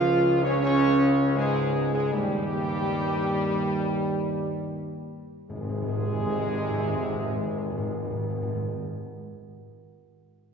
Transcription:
Already playing: C#2 F3 F4 F5
0.43 C#3 C#4 C#5
0.61 C#3 C#4 C#5
1.36 G#2 G#3 G#4
1.93 G#2 G#3 G#4
2.12 D#2 G2 D#3 G3 G4
5.49 G#1 G#2 C3 G#3 G#4
5.56 G#2
5.63 G#2
5.69 G#2
5.76 G#2
5.82 G#2
5.88 G#2
5.95 G#2
6.01 G#2
6.07 G#2
6.13 G#2
6.20 G#2
6.26 G#2
6.32 G#2
6.38 G#2
6.45 G#2
6.51 G#2
6.57 G#2
6.64 G#2
6.70 G#2
6.77 G#2
6.84 G#2
6.89 G#2
6.96 G#2
7.02 G#2
7.09 G#2
7.15 G#2
7.21 G#2
7.28 G#2
7.34 G#2
7.41 G#2
7.47 G#2
7.53 G#2
7.59 G#2
7.65 G#2
7.71 G#2
7.78 G#2
7.84 G#2
7.90 G#2
7.98 G#2
8.05 G#2
8.11 G#2
8.17 G#2
8.23 G#2
8.30 G#2
8.36 G#2
8.42 G#2
8.49 G#2
8.55 G#2

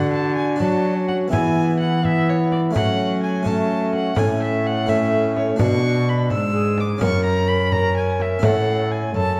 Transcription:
Already playing: D3 D4 F#4 F#5
0.13 A5
0.36 G#5
0.56 F#3 D4 F#4
0.60 F#3 D4 A5, frame drum
0.96 C#4
1.08 F#5, frame drum
1.28 E3 B3 E4 G#4
1.32 G#5, frame drum
1.80 F#5
2.03 B3 E4 E5, frame drum
2.30 C#5
2.52 D5, frame drum
2.71 F#3 A3 C#4 C#5
2.76 F#5, frame drum
3.23 G#5
3.43 A3 C#4 C#5, frame drum
3.47 A5
3.93 F#5, frame drum
4.15 A2 A3 C#4 D4 C#5 G#5, frame drum
4.22 C#4
4.43 E5
4.67 F#5
4.86 A3 C#4 C#5 E5, frame drum
5.37 C#5, frame drum
5.56 B2 D4 F#4 B4, frame drum
5.61 C#6
6.09 B5
6.30 G#2 E6, frame drum
6.53 G#4
6.78 D6, frame drum
6.98 F#2 C#4 F#4 A#4, frame drum
7.03 C#6
7.25 A#5
7.48 B5
7.72 C#4 A#4 A#5, frame drum
7.97 G#5
8.20 E5, frame drum
8.39 A2 C#4 E4 A4, frame drum
8.43 C#4 A4 F#5
8.92 G#5
9.14 F#2 C#4 A4 A5, frame drum

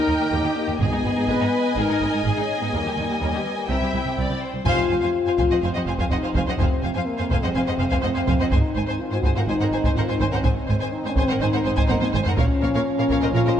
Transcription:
Already playing: D#4 A#4 D#5 G5
0.07 D#2 D#4
0.20 D#2 G4
0.32 D#2 G4 A#4
0.44 D#2 G4
0.57 A#3
0.68 D#2 G4
0.80 G#1 G#2 B3 G#4 D#5 G#5, taiko
0.92 G#2 D#4
1.04 G#1 G#2 B3
1.16 G#2 D#4
1.28 G#1 G#2 G#4 B4
1.40 G#2 D#4
1.76 G#1 G#2 D#4 G#4 A#4
1.89 G#2 D#4
2.00 G#1 G#2 B3
2.13 G#2 D#4
2.24 G#1 G#2 D#4 G#4
2.37 G#2 D#4
2.42 C#4
2.57 G#2 B3
2.62 D#4
2.73 D#2 G3 A#3 A#4
2.85 D#2 G4
2.97 D#2 D#4
3.09 D#2 G4
3.21 D#2 C#4 A#4
3.33 D#2 G4
3.38 B3
3.54 A#3
3.69 C2 C4 E4 A#4 E5 G5
3.81 C2 G4
3.94 C2 E4
4.06 C2 G4
4.18 C2 D5
4.30 C2
4.42 C5
4.54 C2
4.64 F1 F2 C3 C4 F4 C5 F5 G#5, taiko
4.90 F1 F2 C5 F5 G#5
5.01 F2 C5 F5 G#5
5.26 F2 C5 F5 G#5
5.38 F1 F2 C5 F5 G#5, taiko
5.50 F2 C5 D#5 F#5
5.62 F1 F2 C4 C5 F5 G#5
5.74 F2 C5 D#5 F#5
5.86 F1 F2 C5 F5 G#5
5.98 F2 C5 F5 G#5, taiko
6.10 F1 F2 D#4 C5 D#5 F#5
6.23 F2 C5 F5 G#5
6.34 F1 F2 C5 F5 G#5, taiko
6.47 F2 C#4 C5 D#5 F#5
6.58 F1 F2 C4 C5 F5 G#5, taiko
6.83 F1 F2 C5 F5 G#5
6.94 F2 C5 F5 G#5
7.05 A#3
7.18 F2 C5 F5 G#5
7.31 F1 F2 C5 F5 G#5, taiko
7.42 F2 G#3 C5 D#5 F#5
7.54 F1 F2 C4 C5 F5 G#5
7.67 F2 C5 D#5 F#5
7.79 F1 F2 C5 F5 G#5
7.90 F2 C5 F5 G#5, taiko
8.02 F1 F2 C4 C5 D#5 F#5
8.15 F2 C5 F5 G#5
8.27 F1 F2 C5 F5 G#5, taiko
8.40 F2 C5 D#5 F#5
8.51 G#1 G#2 D#3 C4 D#4 C5 G#5, taiko
8.75 G#1 G#2 C5 G#5
8.87 G#2 C5 G#5
9.00 F4
9.11 G#2 C5 G#5
9.17 F#4
9.23 G#1 G#2 C5 G#5, taiko
9.32 G#2 F4 C5
9.37 A#4 F#5
9.47 G#1 G#2 D#4 C5 G#5
9.60 G#2 A#4 C5 F#5
9.72 G#1 G#2 C5 G#5
9.84 G#2 C5 G#5, taiko
9.95 G#1 G#2 F4 A#4 C5 F#5
10.08 G#2 C5 G#5
10.13 D#4
10.20 G#1 G#2 C5 G#5, taiko
10.28 C#4 A#4
10.32 G#2 C5 F#5
10.44 G#1 G#2 C4 C5 G#5, taiko
10.68 G#1 G#2 C5 G#5
10.80 G#2 C5 G#5
10.92 D#4
11.04 G#2 C5 G#5
11.10 C#4
11.16 G#1 G#2 C5 G#5, taiko
11.26 G#2 C4 C5
11.30 A#4 F#5
11.40 G#1 G#2 D#4 C5 G#5
11.53 G#2 A#4 C5 F#5
11.65 G#1 G#2 C5 G#5
11.77 G#2 C5 G#5, taiko
11.88 G#1 G#2 A#4 C5 F#5, taiko high
12.00 G#2 C5 G#5, taiko high
12.13 G#1 G#2 C5 G#5, taiko low-mid
12.25 G#2 A#4 C5 F#5, taiko low
12.37 A#1 A#2 F3 C#4 A#4 C#5 F5, taiko
12.62 A#1 A#2 A#4 C#5 F5
12.74 A#2 A#4 C#5 F5
12.99 A#2 A#4 C#5 F5
13.10 A#1 A#2 A#4 C#5 F5, taiko
13.22 A#2 A#4 C5 D#5
13.34 A#1 A#2 F4 A#4 C#5 F5
13.46 A#2 A#4 C5 D#5

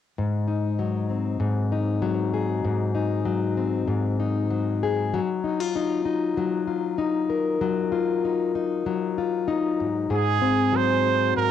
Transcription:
0.18 G#2
0.48 D#4
0.79 F#3
1.10 C4
1.40 G#2
1.72 D#4
2.02 F#3
2.34 G#4
2.65 G#2
2.95 D#4
3.25 F#3
3.57 C4
3.88 G#2
4.20 D#4
4.50 F#3
4.83 G#4
5.14 F#3
5.44 D#4
5.60 F4
5.76 D#4
6.05 D#4
6.37 F#3
6.67 F4
6.98 D#4
7.30 A#4
7.61 F#3
7.92 F4
8.25 D#4
8.55 D#4
8.86 F#3
9.18 F4
9.48 D#4
9.80 G#2
10.10 G#2 G#4
10.14 G#4
10.42 C4
10.73 F#3 C5
11.05 F#4
11.37 G#2 A#4

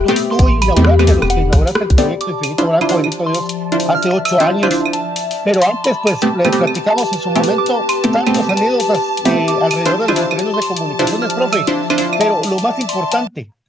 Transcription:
Already playing: G4
0.08 A3 B3 C4 G4 B5, closed hi-hat
0.16 open hi-hat
0.31 C6
0.39 A1, kick, closed hi-hat
0.62 B5, open hi-hat, claves
0.76 E2 A3 B3 C4 G4, closed hi-hat
0.84 cross-stick
0.99 A3 B3 C4 G4, cross-stick, closed hi-hat, claves
1.07 A3 B3 C4 G4, kick, open hi-hat
1.22 E1, cross-stick, claves
1.30 F#5, closed hi-hat
1.53 A1, kick, cross-stick, open hi-hat
1.67 open hi-hat
1.75 cross-stick
1.90 C2, kick, closed hi-hat
1.98 A3 B3 C4 G4 D5, open hi-hat
2.21 F3 A5 D6, closed hi-hat
2.36 D5
2.43 open hi-hat, claves
2.58 D4 E4 F4 C5, closed hi-hat
2.81 D4 E4 F4 C5, closed hi-hat, claves
2.89 D4 E4 F4 C5 E5, open hi-hat
3.04 claves
3.12 closed hi-hat
3.26 C6
3.34 open hi-hat
3.49 closed hi-hat
3.72 D4 E4 F4 C5, closed hi-hat
3.80 open hi-hat
3.86 D6
3.95 F6
4.03 closed hi-hat
4.25 E6, open hi-hat, claves
4.40 D4 E4 F4 C5, closed hi-hat
4.63 D4 E4 F4 C5, closed hi-hat, claves
4.71 D4 E4 F4 C5, open hi-hat
4.85 claves
4.93 A5, closed hi-hat
5.16 open hi-hat
5.31 open hi-hat
5.54 closed hi-hat
5.62 C6, open hi-hat
5.84 G4 B5, closed hi-hat
6.07 open hi-hat, claves
6.22 A3 B3 C4 G4, closed hi-hat
6.33 B4
6.45 A3 B3 C4 G4, closed hi-hat, claves
6.52 A3 B3 C4 G4, open hi-hat
6.67 claves
6.75 closed hi-hat
6.81 A5
6.90 A5
6.98 open hi-hat
7.13 closed hi-hat
7.36 A3 B3 C4 G4, closed hi-hat
7.43 open hi-hat
7.58 D6
7.66 closed hi-hat
7.89 C6, open hi-hat, claves
8.04 A3 B3 C4 G4, closed hi-hat
8.27 A3 B3 C4 G4, closed hi-hat, claves
8.34 A3 B3 C4 G4, open hi-hat
8.49 claves
8.57 A5, closed hi-hat
8.80 open hi-hat
8.95 open hi-hat
9.17 closed hi-hat
9.25 A3 B3 C4 G4 E5, open hi-hat
9.48 F3 D6, closed hi-hat
9.71 open hi-hat, claves
9.86 D4 E4 F4 C5, closed hi-hat
9.91 D5
10.05 D4 E4 F4 C5 E5, closed hi-hat, claves
10.16 D4 E4 F4 C5, open hi-hat
10.31 claves
10.39 closed hi-hat
10.54 C6
10.62 open hi-hat
10.76 closed hi-hat
10.99 D4 E4 F4 C5, closed hi-hat
11.07 open hi-hat
11.22 F6
11.30 closed hi-hat
11.52 E6, open hi-hat, claves
11.67 D4 E4 F4 C5, closed hi-hat
11.90 D4 E4 F4 C5, closed hi-hat, claves
11.98 D4 E4 F4 C5, open hi-hat
12.13 claves
12.21 A5, closed hi-hat
12.43 open hi-hat
12.58 open hi-hat
12.81 closed hi-hat
12.89 C6, open hi-hat
13.12 G4 A5, closed hi-hat

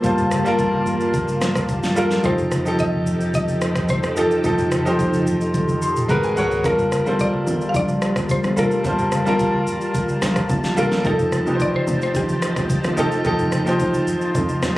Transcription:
Already playing: G3 A#3 F4 A4 A#4 C5 A5
0.03 G1 G3 F4 C5 A5, kick, low conga, shaker
0.18 mid tom, high conga, shaker
0.31 cross-stick, high conga, shaker
0.45 G3 F4 A#4 A5, shaker
0.59 kick, shaker
0.73 high conga
0.86 low conga, shaker
1.01 shaker
1.14 kick, shaker
1.27 high conga, shaker
1.41 cross-stick, snare, shaker
1.55 kick, cross-stick, shaker
1.69 kick, high conga, shaker
1.83 snare, shaker
1.95 G3 F4 A4 A#4, low conga, shaker
2.11 snare, shaker
2.23 F1 F3 D#4 G4 A4 C5, kick, low conga, shaker
2.38 mid tom, high conga, shaker
2.52 cross-stick, high conga, shaker
2.65 F3 D#4 G4 A4, shaker
2.79 D#5, kick, shaker
2.93 high conga
3.06 low conga, shaker
3.21 shaker
3.34 D#5, kick, shaker
3.48 high conga, shaker
3.61 cross-stick, shaker
3.75 kick, cross-stick, shaker
3.89 C5, kick, high conga, shaker
4.03 cross-stick, shaker
4.16 F3 D#4 G4 A4, low conga, shaker
4.31 shaker
4.43 F1 F3 D#4 G4 A4, kick, low conga, shaker
4.58 mid tom, high conga, shaker
4.72 cross-stick, high conga, shaker
4.85 F3 D#4 G4 C5, shaker
4.99 kick, shaker
5.13 high conga, shaker
5.26 low conga, shaker
5.41 shaker
5.54 kick, high tom, shaker
5.68 high tom, high conga, shaker
5.82 C6, shaker
5.96 mid tom, shaker
6.08 G#1 G#3 F#4 A#4 B4 A#5, kick, mid tom, high conga, shaker
6.23 G#5, shaker
6.36 G#3 F#4 A#4 C#5 F#5, floor tom, low conga, shaker
6.51 floor tom, shaker
6.64 G1 G3 F4 A#4 A5, kick, low conga, shaker
6.79 mid tom, high conga, shaker
6.92 cross-stick, high conga, shaker
7.05 G1 G3 F4 A4 C5, shaker
7.19 D5, kick, shaker
7.34 high conga
7.47 G1, low conga, shaker
7.61 shaker
7.69 F5
7.74 A#1 D5, kick, shaker
7.88 high conga, shaker
8.02 cross-stick, shaker
8.16 G1, kick, cross-stick, shaker
8.29 C5, kick, high conga, shaker
8.44 G1, cross-stick, shaker
8.56 F1 G3 F4 A4 A#4, low conga, shaker
8.71 shaker
8.84 G1 G3 F4 C5 A5, kick, low conga, shaker
8.99 mid tom, high conga, shaker
9.12 cross-stick, high conga, shaker
9.25 G1 G3 F4 A#4 A5, shaker
9.39 kick, shaker
9.54 high conga
9.67 low conga, shaker
9.81 shaker
9.94 kick, shaker
10.08 high conga, shaker
10.22 A#1, cross-stick, snare, shaker
10.36 kick, cross-stick, shaker
10.49 G1, kick, high conga, shaker
10.64 snare, shaker
10.76 F1 G3 F4 A4 A#4, low conga, shaker
10.91 G1, snare, shaker
11.04 F1 F3 D#4 G4 A4, kick, low conga, shaker
11.19 mid tom, high conga, shaker
11.32 cross-stick, high conga, shaker
11.46 F1 F3 D#4 G4 B4, shaker
11.55 C5
11.60 D5, kick, shaker
11.74 C5, high conga
11.87 F1, low conga, shaker
12.02 C5, shaker
12.15 A1 G4, kick, shaker
12.28 high conga, shaker
12.42 cross-stick, shaker
12.56 G1, kick, cross-stick, shaker
12.70 kick, high conga, shaker
12.84 G1, cross-stick, shaker
12.97 F1 F3 D#4 G4 A4, low conga, shaker
13.12 shaker
13.24 F1 F3 D#4 F4 G4 A4, kick, low conga, shaker
13.39 mid tom, high conga, shaker
13.52 cross-stick, high conga, shaker
13.66 F1 F3 D#4 G4 C5, shaker
13.80 kick, shaker
13.94 high conga, shaker
14.07 low conga, shaker
14.21 shaker
14.35 F2, kick, shaker
14.48 high conga, shaker
14.62 D#2, cross-stick, snare, shaker

